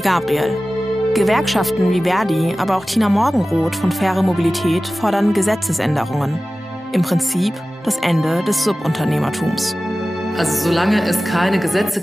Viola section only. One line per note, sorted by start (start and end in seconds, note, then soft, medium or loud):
0.05 1.91 A4 medium
1.96 2.90 G4 medium
3.37 4.29 D4 medium
4.33 4.82 F4 medium
4.82 5.81 E4 medium
5.80 8.29 C4 medium
8.82 11.64 A3 soft
8.82 11.64 C#4 soft
11.67 11.90 F#3 medium
11.67 11.90 C#4 medium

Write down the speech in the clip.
Gabriel. Gewerkschaften wie Verdi, aber auch Tina Morgenroth von Faire Mobilität fordern Gesetzesänderungen. Im Prinzip das Ende des Subunternehmertums. Also solange es keine Gesetze